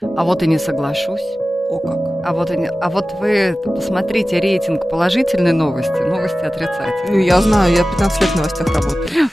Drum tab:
CC |------------------------------------------------------------------------------------------------|------------------------------------------------------------------------------------------------|------------------------------------------------------------------------------------------------|------------------------------------------------------------------------------------------------|
HH |------------------------------------------------------------------------------------------------|------------------------------------------------------------------------------------------------|------------------------------------------------------------------------------------------------|------------------------------------------------------------------------------------------------|
CP |------------------------------------------------------------------------------------------------|------------------------------------------------------------------------------------------------|------------------------------------------------------------------------------------------------|------------------------------------------------------------------------------------------------|
SD |------------------------------------------------------------------------------------------------|------------------------------------------------------------------------------------------------|------------------------------------------------------------------------------------------------|------------------------------------------------------------------------------------------------|
BD |------------------------------------------------------------------------------------------------|------------------------------------------------------------------------------------------------|------------------------------------------------------------------------------------------------|------------------------------------------------------------------------------------------------|

CC |x-----------------------------------------------------------------------------------------------|
HH |x-----------x-----------x-----------x--x--x--x--x---x---x---x-----x-----x---x---x---x-----------|
CP |------------------------------------------------x-----------------------------------------------|
SD |------------------------------------------------o-----------------------------------------------|
BD |------------------------------------------------------------------------------o-----------------|